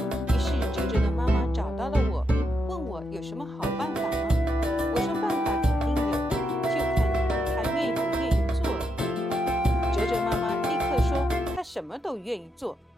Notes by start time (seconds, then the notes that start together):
Already playing: C3 G3 B3 E4
0.11 pandeiro, tamborim, shaker, surdo
0.27 G2 F#3 B3 E4 G4 B4 C5 E5, pandeiro, shaker, surdo
0.45 B4 C5 E5, pandeiro, tamborim, shaker
0.60 G4 B4 C5 E5, pandeiro, tamborim, shaker
0.76 G3 C4 E4 B4 C5 E5, pandeiro, tamborim, shaker, surdo
0.94 E3 G3 A3 C4 A4 C5 E5, surdo
1.27 G3 A3 C4 A4 C5 E5, surdo
1.62 G3
1.95 G3 A3 C4 A4 C5 E5, surdo
2.29 F#3 A3 C4 D4 A4 C5 D5, surdo
2.97 E3
3.62 G3 D4 E4 F#4 G4 B4 D5, pandeiro, shaker, surdo
3.79 D4 F#4 B4, pandeiro, shaker
3.95 F#4 G4 B4 D5 E5, pandeiro, tamborim, shaker
4.12 F#4 G4 B4 D5, pandeiro, shaker, surdo
4.29 D3 D4 F#4 B4, pandeiro, shaker, surdo
4.47 G4 B4 D5, pandeiro, tamborim, shaker
4.62 F#4 G4 B4 D5, pandeiro, tamborim, shaker, surdo
4.79 D4 F#4 G4 B4 D5, pandeiro, shaker, surdo
4.96 G3 F#4 G4 B4 D5 F#5, pandeiro, tamborim, shaker, surdo
5.14 D4 F#4 G4 B4 D5, pandeiro, shaker
5.29 F#4 G4 B4 D5 G5, pandeiro, tamborim, shaker
5.45 D4 F#4 G4 B4 D5, pandeiro, tamborim, shaker, surdo
5.63 D3 D4, pandeiro, shaker, surdo
5.81 pandeiro, tamborim, shaker
5.96 D4 F#4 G4 B4 D5, pandeiro, tamborim, shaker
6.12 G4 B4 D5, pandeiro, tamborim, shaker, surdo
6.30 C3 A#3 E4 F#4 G4 A#4 C5 E5, pandeiro, shaker, surdo
6.49 A#3 E4, pandeiro, shaker
6.63 E4 A#4 C5 E5, pandeiro, tamborim, shaker
6.78 E4 A#4 C5 E5, pandeiro, shaker, surdo
6.97 G2 A#3 E4 G4, pandeiro, shaker, surdo
7.14 A#4 C5 E5, pandeiro, tamborim, shaker
7.29 A#3 E4 A#4 C5 D5 E5, pandeiro, tamborim
7.45 A#4 C5 E5, pandeiro, shaker, surdo
7.63 C3 E4 A#4 C5 E5, pandeiro, tamborim, shaker, surdo
7.80 A#3 E4 G4 A#4 C5 E5, pandeiro, shaker
7.96 E4 A#4 C5 E5, pandeiro, tamborim, shaker
8.12 E4 A#4 C5 E5, pandeiro, tamborim, shaker, surdo
8.31 G2 A#3 E4 G4, pandeiro, shaker, surdo
8.49 pandeiro, tamborim, shaker
8.63 A#3 E4 G4 A#4 C5 E5, pandeiro, tamborim, shaker
8.80 A#4 C5 E5, pandeiro, tamborim, shaker, surdo
8.98 F3 A3 E4 F4 G4 A4 C5 E5, pandeiro, shaker, surdo
9.16 A3 G4, pandeiro, shaker
9.30 F4 A4 C5 E5 G5, pandeiro, tamborim, shaker
9.46 F4 A4 C5 E5, pandeiro, shaker, surdo
9.64 C3 A3 E4 G4, pandeiro, shaker, surdo
9.82 A4 C5 E5, pandeiro, tamborim, shaker
9.96 A3 F4 G4 A4 C5 E5 F5, pandeiro, tamborim, shaker
10.14 A4 C5 E5, pandeiro, shaker, surdo
10.31 F3 F4 A4 C5 E5, pandeiro, tamborim, shaker, surdo
10.48 A3 G4 A4 C5 E5, pandeiro, shaker
10.63 F4 A4 C5 E5 G5, pandeiro, tamborim, shaker
10.80 F4 A4 C5 E5, pandeiro, tamborim, shaker, surdo
10.98 C3 A3 E4 G4, pandeiro, shaker, surdo
11.15 pandeiro, tamborim, shaker
11.30 A3 E4 F4 G4 A4 C5 E5 F5, pandeiro, tamborim, shaker
11.47 A4 C5 E5, pandeiro, tamborim, shaker, surdo